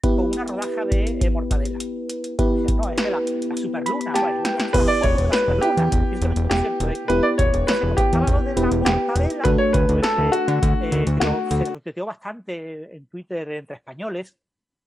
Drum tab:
CC |----------------|----------------|x---------------|----------------|
HH |x-xxx-xxx-xxx-xx|x-xxx-xxx-xxx-xx|x-xxx-xxx-xxx-xx|x-xxx-xxx-xxx-xx|
SD |----------------|----o-------o-oo|----o-------o---|----o-------o---|
BD |o-----o-o-o-----|o-o-------------|o-o-----o-------|--o---o-o-------|

CC |----------------|
HH |x-xxx-xxx-xxx-xx|
SD |----o-------o---|
BD |o-o-----o-------|